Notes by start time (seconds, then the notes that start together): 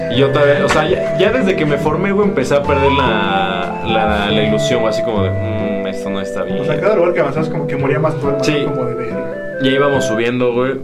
Already playing: E5
0.12 C3 D5
0.56 G3 A#3
0.95 E5
1.40 G3 A#3
2.22 G3 A#3
2.64 F2 A5
2.86 B5
3.06 F3 A3 A5
3.29 G5
3.48 F5
3.70 A5
3.88 F3 A3 G5
4.10 F5
4.29 D3 E5
4.71 F3 A3
5.16 G2 E5
5.60 G3 B3
6.05 D5
6.49 G3 B3
7.36 G3 B3
7.79 C3 G4
8.03 B4
8.23 G3 E4 A4
9.10 G3 E4 B4
9.32 D5
9.53 C5
9.94 G3 E4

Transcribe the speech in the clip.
Y yo todavía, o sea, ya, ya desde que me formé, güey, empecé a perder la, la, la ilusión, güey, así como de, mmm, esto no está bien. O sea, cada lugar que avanzabas como que moría más tu alma, Sí. ¿no? como de verga. Ya íbamos subiendo, güey.